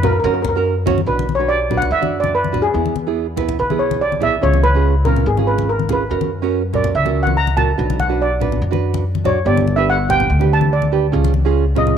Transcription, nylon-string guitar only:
0.02 C#4 F#4 B4
0.24 C#4 F#4 A#4
0.55 C#4 F#4 A#4
0.86 C#4 F#4 C#5
1.07 D4 F#4 B4
1.39 D4 F#4 B4
1.70 D4 F#4 B4
2.01 D4 F#4 D5
2.52 D4 F#4 B4
2.74 B3 E4 G#4
3.07 B3 E4 G#4
3.37 B3 E4 B4
3.70 B3 E4 G#4
4.20 B3 E4 G#4
4.42 C#4 F4 G#4
4.75 C#4 F4 G#4
5.06 C#4 F4 A#4
5.37 C#4 F4 G#4
5.89 C#4 F4 G#4
6.10 C#4 F#4 A#4
6.42 C#4 F#4 A#4
6.73 C#4 F#4 A#4
7.05 C#4 F#4 A#4
7.57 C#4 F#4 A#4
7.78 D4 F#4 B4
8.09 D4 F#4 B4
8.40 D4 F#4 B4
8.71 D4 F#4 B4
9.24 D4 F#4 D5
9.45 D4 G4 B4
9.76 D4 G4 B4
10.08 D4 G4 B4
10.39 D4 G4 B4
10.92 D4 G4 B4
11.12 C#4 F4 G#4
11.45 C#4 F4 G#4
11.75 C#4 F4 G#4

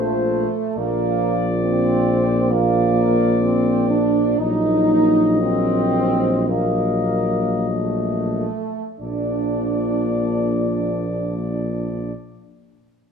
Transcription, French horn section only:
Already playing: A3
0.77 A#3
1.62 C4
2.51 A#3
3.42 C4
3.90 D4
4.39 D#4
5.41 C4
6.49 A#3
7.69 A3
9.00 D4

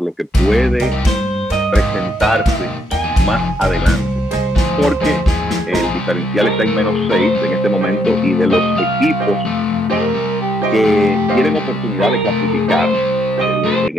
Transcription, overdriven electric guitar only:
0.34 C3 A#3 D#4 G4
0.92 C3 A#3 D#4 G4
1.05 muted overdriven electric guitar stroke
1.75 C3 A#3 D#4 G4
2.21 C3 A#3 D#4 G4
2.46 C3 A#3 D#4 G4
3.04 C3 A#3 D#4 G4
3.17 F3 C4 D#4 G#4
3.74 F3 C4 D#4 G#4
3.87 muted overdriven electric guitar stroke
4.56 F3 C4 D#4 G#4
5.01 F3 C4 D#4 G#4
5.26 F3 C4 D#4 G#4
5.84 F3 C4 D#4 G#4
5.95 C3 G3
6.66 C3 A3
7.09 C3 A3
7.35 C3 G3
8.05 C3 A3
8.50 C3 A3
8.75 C3 G3
9.45 C3 A3
9.90 C3 A3
10.14 C3 G3
10.84 C3 A3
11.28 C3 A3
11.55 C3 G3
12.25 C3 A3
12.69 C3 A3
12.93 C3 G3
13.64 C3 A3

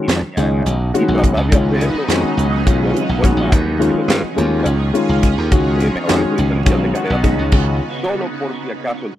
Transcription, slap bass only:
0.08 F2
0.22 muted slap bass stroke
0.37 C#2
0.66 B1
1.08 B1
1.37 C#2
1.52 C#2
1.94 muted slap bass stroke
2.08 F2
2.24 muted slap bass stroke
2.37 C#2
2.67 B1
3.09 B1
3.37 A#1
3.53 D#2
3.94 muted slap bass stroke
4.08 G2
4.23 muted slap bass stroke
4.38 D#2
4.65 C#2
5.09 C#2
5.38 D#2
5.52 C#2
5.95 muted slap bass stroke
6.10 F2
6.23 muted slap bass stroke
6.38 C#2
6.67 B1
7.10 B1
7.39 C#2
7.52 C#2

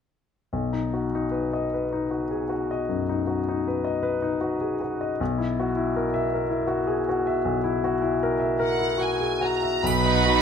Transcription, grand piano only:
0.53 B1
0.73 D#4
0.93 F#4
1.15 D#4
1.31 B4
1.53 D#5
1.74 B4
1.93 D#4
2.11 F#4
2.31 G#4
2.49 F#4
2.71 D#5
2.89 F#2
3.09 D#4
3.27 F#4
3.49 D#4
3.68 B4
3.84 D#5
4.03 B4
4.22 D#4
4.41 F#4
4.61 G#4
4.81 F#4
5.01 D#5
5.21 B1
5.38 E4
5.60 F#4
5.76 E4
5.96 A#4
6.14 E5
6.34 A#4
6.49 E4
6.67 F#4
6.87 G#4
7.09 F#4
7.27 E5
7.45 B1
7.64 E4
7.84 F#4
8.02 E4
8.23 A#4
8.40 E5
8.59 A#4
8.79 E4
8.98 F#4
9.20 G#4
9.41 F#4
9.63 E5
9.83 B1
10.06 D#5
10.26 F#4

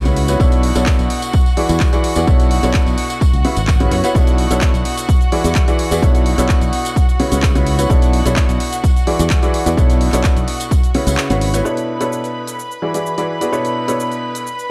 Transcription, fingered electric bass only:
Already playing: C#2
0.40 B1
0.76 B1
0.99 B1
1.69 E2
2.16 E2
2.27 B1
2.63 B1
2.87 B1
3.33 C#2
3.57 G#1
3.92 F#2
4.15 B1
4.51 B1
4.74 B1
5.44 E2
5.91 E2
6.02 B1
6.38 B1
6.62 B1
7.32 C#2
7.90 B1
8.26 B1
8.49 B1
9.19 E2
9.66 E2
9.77 B1
10.13 B1
10.36 B1
11.07 C#2
11.30 G#1

